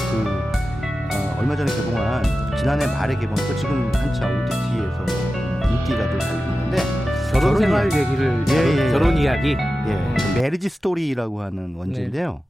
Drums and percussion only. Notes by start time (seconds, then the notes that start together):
0.54 kick, closed hi-hat
1.11 closed hi-hat
1.68 snare, closed hi-hat
2.24 kick, closed hi-hat
2.81 closed hi-hat
3.36 snare, closed hi-hat
3.94 kick, closed hi-hat
4.51 closed hi-hat
5.08 snare, closed hi-hat
5.64 kick, crash
6.21 closed hi-hat
6.77 snare, closed hi-hat
7.34 kick, closed hi-hat
7.91 closed hi-hat
8.47 snare, closed hi-hat
9.04 kick
10.17 snare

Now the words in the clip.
그 어, 얼마 전에 개봉한 지난해 말에 개봉했고 지금 한참 OTT에서 뭐 인기가 늘 달리고 있는데 결혼, 결혼 생활 이야기. 얘기를 예, 다룬 예, 예. 결혼 이야기. 예, 네. 그 메리지 스토리라고 하는 원제인데요.